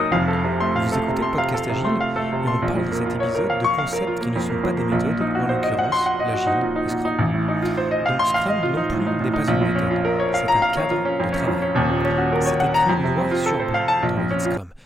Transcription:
grand piano
Already playing: F#2 F#3 A#3 D#4 A#4 D#5 D#6
0.11 F1 F2 F5
0.28 A4
0.44 C3
0.60 A3 C6
0.76 F5
0.92 A3 A4
1.08 C3
1.22 C6
1.38 C3 F5
1.54 A4
1.70 C3
1.85 A3 C6
2.01 F5
2.16 A3 A4
2.32 C3
2.47 C6
2.62 A#1
2.76 F2
2.92 A#3
3.06 F4
3.20 C#5
3.35 A#4
3.50 F5
3.64 C#6
3.78 F5
3.93 A#4
4.07 F4
4.21 A#3
4.36 F2
4.50 A#3
4.63 F2
4.77 A#3
4.92 A#1
5.06 A#2
5.21 D#4
5.35 F#4
5.49 C5
5.63 D#5
5.79 F#5
5.92 C6
6.06 F#5
6.20 D#5
6.33 F#4
6.47 D#4
6.62 A#2
6.76 D#4
6.90 A#2
7.05 D#4
7.19 A1
7.34 A2
7.48 D#4
7.62 F4
7.77 C5
7.91 D#5
8.06 F5
8.19 C6
8.34 F5
8.48 D#5
8.63 F4
8.77 D#4
8.92 A2
9.07 D#4
9.20 A2
9.33 D#4
9.48 A#1
9.61 F2
9.75 C#4
9.91 F4
10.05 A#4
10.20 C#5
10.34 F5
10.48 A#5
10.62 F5
10.77 C#5
10.91 F4
11.05 C#4
11.20 F2
11.33 C#4
11.48 F2
11.62 C#4
11.75 D#1 D#2
11.90 A#2
12.05 C#4
12.18 F#4
12.32 A#4
12.46 C#5
12.60 F#5
12.74 A#5
12.89 F2
13.04 C3
13.18 C4
13.31 F4
13.46 A4
13.60 C5
13.74 F5
13.88 A5
14.02 A#1
14.17 F2
14.31 C#4
14.45 F4

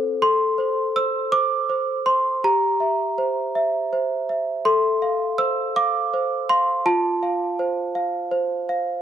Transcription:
celesta
Already playing: C4 A4 C5
0.22 A4 C6
0.58 C5
0.96 C5 E6
1.32 C5 D6
1.70 C5
2.06 C5 C6
2.44 G4 A#5
2.80 E5
3.18 C5
3.55 E5
3.93 C5
4.29 E5
4.65 A4 C6
5.02 F5
5.38 C5 E6
5.76 F5 D6
6.14 C5
6.49 F5 C6
6.86 F4 A5
7.23 F5
7.59 C5
7.95 F5
8.31 C5
8.69 F5

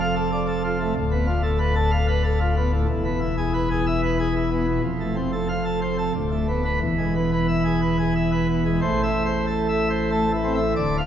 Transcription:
pipe organ
Already playing: F1 F2
0.00 F5
0.16 A4
0.32 D5
0.48 A4
0.64 F4
0.80 A3
0.95 D1 D2
1.11 B3
1.27 F4
1.43 A4
1.59 B4
1.75 A4
1.91 F5
2.08 B4
2.24 A4
2.40 F4
2.56 B3
2.72 A2
2.89 E1 E2
3.05 B3
3.21 E4
3.38 G#4
3.54 B4
3.71 G#4
3.86 E5
4.03 B4
4.19 G#4
4.36 E4
4.51 B3
4.67 B2
4.84 F1 F2
5.00 A3
5.16 C4
5.33 A4
5.49 F5
5.65 A4
5.82 C5
5.98 A4
6.15 D1 D2
6.31 A3
6.48 B3
6.65 B4
6.81 E1 E2
6.98 G#3
7.15 B3
7.32 B4
7.48 E5
7.65 G#4
7.82 B4
7.99 G#4
8.16 E5
8.32 B4
8.48 B3
8.65 G#3
8.81 A1 A2 C5
9.03 E5
9.26 C5
9.47 A4
9.69 E5
9.90 C5
10.12 A3 A4
10.33 E3
10.44 C4
10.54 E5
10.76 D1 D2 D5
10.98 F5

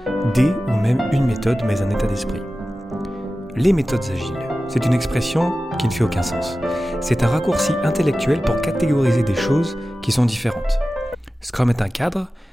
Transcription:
grand piano
0.06 G2 B3 D4 B4
0.37 G3 D5
0.68 G2 E5
0.99 A2 C4 F4 F5
1.30 A3
1.47 E5
1.62 A2 D5
1.94 G2 C4 G4 C5
2.27 G3
2.59 G2
2.91 G2 B3 G4
3.24 G3
3.57 G2
3.88 C3 C5
4.19 E3 C4 G4
4.35 E5
4.50 E3 C4 G4 F5
4.81 E3 C4 G4 E5
5.11 E3 C4 G4
5.41 E3 C4 G4 A5
5.71 F2 G5
6.02 F3 C4 A4
6.18 F5
6.32 F3 C4 A4 E5
6.62 F3 C4 A4 D5
6.92 F3 C4 A4
7.21 F3 C4 A4 C5
7.52 G2 D5
7.59 C5
7.66 D5
7.83 F3 B3 G4
8.13 F3 B3 G4 E5
8.44 A2 D5
8.75 E3 C4 C5
9.05 E3 C4 C5
9.37 G3 D4 G4 B4
10.50 C5
10.64 E5
10.81 D5
10.96 C5

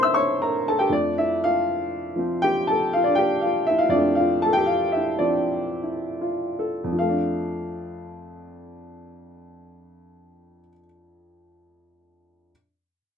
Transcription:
upright piano
Already playing: C3 A#3 C#4 E4 A#4 C5 A#5 C6
0.03 E5 E6
0.14 C#5 C#6
0.42 A#4 A#5
0.68 A4 A5
0.79 G4 G5
0.89 F2 F3 A3 D4 D5
1.18 E4 E5
1.44 F4 F5
2.16 F3 C4
2.42 G4 G5
2.67 A4 A5
2.93 F4 F5
3.04 D4 D5
3.15 G4 G5
3.41 F4 F5
3.67 E4 E5
3.78 F4 F5
3.89 F2 F3 D5
3.94 A3 D4
4.00 D4
4.15 F5
4.20 F4
4.42 A5
4.47 A4
4.53 G5
4.58 G4
4.66 F5
4.70 F4
4.92 E5
4.96 E4
5.19 F3 C4 D5
5.24 D4
5.83 E4
6.21 F4
6.59 A4
6.84 F2
6.92 F3
6.99 A3 F5
7.09 D4

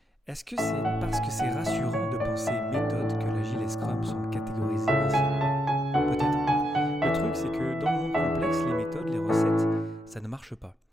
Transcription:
grand piano
0.58 A1 A2 C#4 A4 E5
0.85 A2 F#5
1.13 A2 G#5
1.39 A2 F#5
1.66 A1 A2 E5
1.93 A2 C#5
2.20 A2 D5
2.47 A2 E5
2.74 A1 A2 D4 A4 D5
3.02 A2
3.28 A2
3.55 A2
3.82 A1 A2
4.08 A2
4.35 A2
4.62 A2
4.88 C#2 C#3 C#4 A4 E5
5.14 C#3 G#5
5.41 C#3 A5
5.67 C#3 G#5
5.94 D2 D3 B3 A4 F#5
6.20 D3 A5
6.47 D3 G#5
6.75 D3 F#5
7.02 E2 E3 C#4 A4 E5
7.31 E3
7.59 E3
7.86 E3 F#5
8.14 E2 E3 D4 G#4 E5
8.42 E3 C#5
8.71 E3 B4
9.01 E3
9.29 A2 E3 C#4 E4 A4

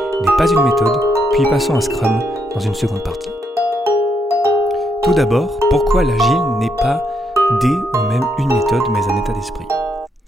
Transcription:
music box
Already playing: D#4 A#4 D#5 A#5
0.13 G4
0.27 F4 G#5 D#6
0.43 G#4
0.56 A#4 F5 C#6
0.71 G#4
0.86 C#5 D#5 C6
1.02 G#4
1.15 C#5 A#5
1.31 G#4
1.44 C#4 C#5 G#5
1.60 F4
1.75 G4
1.90 F4
2.05 D#4 A#4 G5
2.21 A#4
2.36 C5
2.51 A#4
2.67 A#4
2.82 A#4
2.96 A#4
3.11 A#4
3.26 A#4
3.43 A#4
3.57 A#4 F5
3.72 A#4
3.86 G#4 G#5
4.31 F5
4.44 G#4 C5 G5
5.03 G#4 C5 G#5
5.61 G#4 A#5
5.91 C6
6.20 A#4 F5 C#6
6.78 A#4 F5
7.36 G4 D#6
7.94 A#4 D#5 C6
8.22 A#5
8.50 F4 G#4 C5 G#5
8.66 A#5
8.80 C6
8.95 A#5
9.09 D#4 G#5
9.70 A#4 D#5 G5

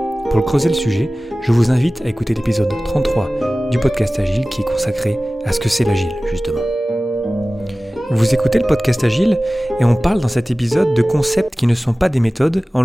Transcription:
steel-string acoustic guitar
Already playing: C3 C4 E4 G4
0.25 A#4
0.53 A4
0.59 C4 A#4
0.95 E4
1.31 G#4
1.64 C3
1.99 E4
2.36 C5
2.69 E3 C5
3.05 D3 C5
3.40 C3 D#5
3.75 A#2 D5
4.09 D4
4.46 C5
4.78 F3
5.13 D4
5.50 A#4
5.83 A#2 G#4
6.22 A#4
6.57 D5
6.88 A#2
7.23 G#2
7.59 G2
7.93 F2 C5
8.28 D#4
8.63 D#5
8.97 F3 C5
9.70 G#4
10.00 F2
10.71 A4
11.03 F3
11.39 D#4

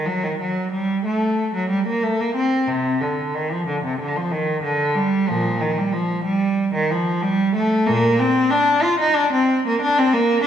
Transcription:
cello
0.06 F#3
0.23 D#3
0.40 F#3
0.71 G3
1.05 A3
1.55 F#3
1.69 G3
1.87 A#3
2.03 A3
2.20 A#3
2.35 C4
2.67 C3
3.01 D3
3.34 D#3
3.52 F3
3.67 D3
3.85 C3
4.00 D3
4.16 F3
4.31 D#3
4.63 D3
4.95 G3
5.28 A#2 F3
5.60 D#3
5.78 G3
5.92 F3
6.24 G3
6.74 D#3
6.91 F3
7.21 G3
7.55 A3
7.87 A#2 A#3
8.19 C4
8.50 D4
8.83 F4
8.99 D#4
9.15 D4
9.33 C4
9.67 A#3
9.81 D4
9.98 C4
10.13 A#3
10.43 D4

